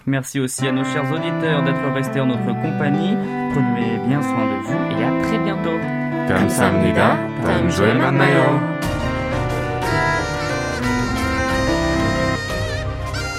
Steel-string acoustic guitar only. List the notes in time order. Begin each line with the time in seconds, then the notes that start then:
0.58 C3
0.89 C4
1.16 E3 E4
1.44 E3
1.75 D3
2.05 C3
2.33 B2
2.64 B3
2.93 D3 G4
3.24 B3
3.51 B2 G3
3.81 G4
4.09 A2
4.39 C4
4.67 E3 E4
4.97 C4
5.24 E2 A3
5.53 E4
5.81 D3
6.12 E4
6.39 A3 E4
6.70 E4
6.98 A2 D4
7.28 E4
7.56 C3
7.87 C4
8.15 E3 C4
8.43 E3
8.74 D3
9.03 C3
9.32 B2
9.62 B3
9.90 D3 B3
10.20 D3
10.50 C3
10.79 B2
11.07 A2
11.38 C4
11.67 E3 E4
11.96 A2
12.24 B2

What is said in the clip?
Merci aussi à nos chers auditeurs d'être restés en notre compagnie. Prenez bien soin de vous et à très bientôt.